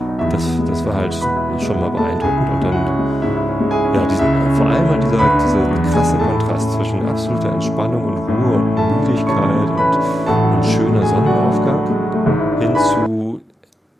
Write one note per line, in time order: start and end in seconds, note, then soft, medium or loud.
0.00 0.19 B1 medium
0.00 0.24 F#3 soft
0.00 0.25 B3 soft
0.00 0.08 D#4 medium
0.00 0.25 B4 soft
0.00 0.24 B5 medium
0.08 0.21 D#4 soft
0.19 1.20 E2 medium
0.19 0.32 E4 medium
0.19 1.22 E5 medium
0.33 0.54 E4 medium
0.46 0.66 B3 soft
0.59 0.79 G#3 soft
0.71 0.92 E4 medium
0.84 1.05 B3 soft
0.97 1.18 G#3 soft
1.10 1.31 E4 soft
1.21 1.44 B2 soft
1.21 1.94 B4 medium
1.21 1.98 B5 medium
1.36 1.56 E4 medium
1.49 1.69 B3 medium
1.62 1.82 G#3 medium
1.74 1.94 E4 medium
1.86 2.06 B3 medium
1.97 2.19 G#3 medium
1.97 2.22 A4 medium
1.97 2.23 A5 medium
2.11 2.24 E4 medium
2.22 3.20 C#2 medium
2.22 2.70 G#4 medium
2.22 2.73 G#5 medium
2.37 2.57 E4 medium
2.49 2.69 C#4 medium
2.61 2.81 G#3 medium
2.72 2.94 E4 medium
2.72 3.20 F#4 medium
2.72 3.23 F#5 medium
2.86 3.06 C#4 medium
2.98 3.18 G#3 medium
3.11 3.22 E4 medium
3.22 3.44 G#2 medium
3.22 3.35 E4 medium
3.22 3.72 E5 medium
3.36 3.56 E4 medium
3.49 3.68 C#4 medium
3.60 3.80 G#3 medium
3.71 3.92 E4 medium
3.71 4.18 G#4 medium
3.71 4.21 G#5 medium
3.84 4.04 C#4 medium
3.96 4.16 G#3 medium
4.08 4.19 E4 medium
4.19 5.18 C#2 medium
4.19 4.32 E4 medium
4.19 5.20 E5 loud
4.33 4.53 E4 medium
4.46 4.65 C#4 medium
4.57 4.77 A3 medium
4.70 4.90 E4 medium
4.82 5.03 C#4 medium
4.95 5.16 A3 medium
5.08 5.21 E4 medium
5.19 5.70 D2 medium
5.19 5.92 B4 medium
5.19 5.95 B5 loud
5.34 5.54 D4 medium
5.46 5.66 B3 medium
5.59 5.71 F#3 medium
5.71 6.20 E2 medium
5.84 6.04 D4 medium
5.93 6.16 G#3 medium
5.93 6.19 G#4 medium
5.93 6.20 G#5 medium
6.09 6.22 E3 medium
6.19 7.22 A2 medium
6.19 7.99 A4 medium
6.19 8.02 A5 medium
6.34 6.55 E4 medium
6.47 6.68 C#4 medium
6.60 6.82 A3 soft
6.73 6.94 E4 medium
6.86 7.07 C#4 soft
7.00 7.21 A3 soft
7.13 7.34 E4 medium
7.26 7.47 E3 soft
7.38 7.59 E4 medium
7.51 7.72 C#4 soft
7.64 7.85 A3 soft
7.77 7.98 E4 medium
7.90 8.11 C#4 soft
8.03 8.24 A3 soft
8.16 8.29 E4 soft
8.27 9.26 A1 medium
8.27 9.26 A2 medium
8.41 8.62 C#4 medium
8.53 8.74 A3 medium
8.66 8.87 E4 medium
8.77 8.99 C#4 medium
8.77 9.26 A4 medium
8.77 9.26 E5 medium
8.77 9.26 A5 medium
8.92 9.04 D4 medium
9.04 9.25 C#4 medium
9.17 9.37 E4 medium
9.27 9.49 E3 medium
9.27 9.75 C#5 medium
9.27 9.75 A5 medium
9.27 9.78 C#6 medium
9.41 9.62 C#4 medium
9.54 9.75 A3 medium
9.67 9.87 E4 medium
9.78 9.99 C#4 medium
9.78 10.25 B4 medium
9.78 10.28 B5 medium
9.92 10.05 D4 medium
10.05 10.24 C#4 medium
10.17 10.29 E4 medium
10.26 11.24 A1 medium
10.26 11.25 A2 medium
10.26 10.99 A4 medium
10.26 10.99 F#5 medium
10.26 11.02 A5 medium
10.42 10.62 F#3 medium
10.54 10.74 D4 medium
10.66 10.86 A3 medium
10.79 10.98 F#3 medium
10.91 11.03 G#3 medium
11.02 11.23 F#3 medium
11.02 11.26 G#4 medium
11.02 11.27 G#5 medium
11.16 11.35 A3 medium
11.26 11.48 F#3 medium
11.26 12.23 F#4 medium
11.26 12.23 D5 medium
11.26 12.26 F#5 medium
11.41 11.60 A3 medium
11.52 11.72 D4 medium
11.64 11.85 A3 medium
11.77 11.97 F#3 medium
11.90 12.02 G#3 medium
12.02 12.22 F#3 medium
12.14 12.27 A3 medium
12.26 13.06 G#1 medium
12.26 13.06 G#2 medium
12.39 12.59 E4 medium
12.51 12.72 D4 medium
12.63 12.84 E4 medium
12.75 12.97 D4 medium
12.75 13.06 B4 medium
12.75 13.06 G#5 medium
12.75 13.06 B5 medium
12.89 13.01 E4 medium
13.02 13.06 E4 medium